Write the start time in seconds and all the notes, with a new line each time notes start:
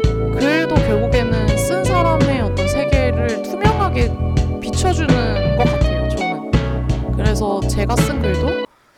Already playing: A4
0.04 A1 C#3 G3 B3 E4, kick, closed hi-hat
0.41 B4, closed hi-hat
0.76 A1 A2 G3 B3 C#4 C#5, kick, snare, closed hi-hat
1.12 B4, kick, closed hi-hat
1.31 A1, snare
1.48 C#5, kick, closed hi-hat
1.84 A1 C#5, closed hi-hat
2.20 A2 G3 B3 C#4, snare, closed hi-hat
2.39 F#1 B4
2.57 D5, closed hi-hat
2.92 E1 G#3 B3 D4 F#4, kick, closed hi-hat
3.29 closed hi-hat
3.64 E1 E3 G#3 D4 F#4, kick, snare, closed hi-hat
4.01 kick, closed hi-hat
4.19 E1
4.37 kick, closed hi-hat
4.73 E1, closed hi-hat
5.09 G#1 E3 G#3 D4 F#4 B4, snare, closed hi-hat
5.36 D5
5.45 B1, high tom
5.60 D5
5.65 snare
5.80 B1 A3 C#4 D#4 F#4, kick, closed hi-hat
5.84 D#5
6.17 F#5, closed hi-hat
6.53 B1 B2 D#3 A3 C#4, kick, snare, closed hi-hat
6.89 kick, snare, closed hi-hat
7.08 B1
7.26 kick, closed hi-hat
7.62 B1, closed hi-hat
7.98 B2 D#3 A3 C#4 A4, snare, closed hi-hat
8.17 D#2
8.24 B4
8.34 closed hi-hat
8.48 B4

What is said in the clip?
글도 결국에는 쓴 사람의 어떤 세계를 투명하게 비춰주는 것 같아요. 저는 그래서 제가 쓴 글도